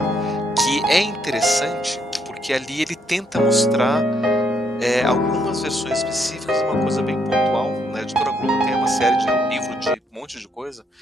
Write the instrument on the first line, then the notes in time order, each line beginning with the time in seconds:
grand piano
Already playing: C5 D#5 G#5
0.00 F2 D#3 G#3 G#4
0.58 A#5
0.84 G#5
1.32 E5
1.42 G#4 C5 F5
3.35 A#2 G#3 A#3 F4 C#5
3.39 C#4 G#4
3.95 D#5
4.23 G#4 C5 D#5
5.00 D#2 C#3
5.07 G3 E4
5.91 E5
6.48 G4 C5 D#5
6.72 G#2 D#3 G3 C4
7.32 C5 D#5 G5
8.16 G#5
8.41 C3 G#3 C4
8.49 A#5
8.61 G#5
8.73 G5
8.86 G#5
9.01 G5
9.28 D#5
9.86 F#4 A#4 D#5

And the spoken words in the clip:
Que é interessante porque ali ele tenta mostrar é, algumas versões específicas, uma coisa bem pontual. Na né? editora Globo tem uma série de é, o livro de um monte de coisa,